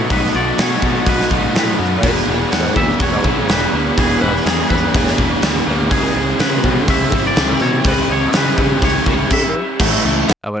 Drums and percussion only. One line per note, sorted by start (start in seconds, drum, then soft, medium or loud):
0.10 kick loud
0.10 open hi-hat medium
0.58 snare loud
0.58 open hi-hat medium
0.82 kick medium
1.06 kick loud
1.06 open hi-hat medium
1.20 snare soft
1.31 kick medium
1.55 snare loud
1.55 open hi-hat medium
2.03 kick loud
2.03 open hi-hat medium
2.52 snare loud
2.52 open hi-hat medium
2.76 kick medium
3.00 kick loud
3.00 open hi-hat medium
3.24 kick medium
3.49 snare loud
3.49 open hi-hat medium
3.98 kick loud
3.98 open hi-hat medium
4.46 snare loud
4.46 open hi-hat medium
4.70 kick medium
4.94 kick loud
4.94 open hi-hat medium
5.07 snare soft
5.18 kick medium
5.42 snare loud
5.42 open hi-hat medium
5.91 kick loud
5.91 open hi-hat medium
6.39 snare loud
6.39 open hi-hat medium
6.64 kick medium
6.88 kick loud
6.88 open hi-hat medium
7.12 kick medium
7.36 snare loud
7.36 open hi-hat medium
7.84 kick loud
7.84 open hi-hat medium
8.33 snare loud
8.33 open hi-hat medium
8.58 kick medium
8.82 kick loud
8.82 open hi-hat medium
9.06 kick medium
9.30 kick loud
9.30 crash loud
9.80 kick loud
9.80 crash loud
10.29 snare loud
10.29 open hi-hat medium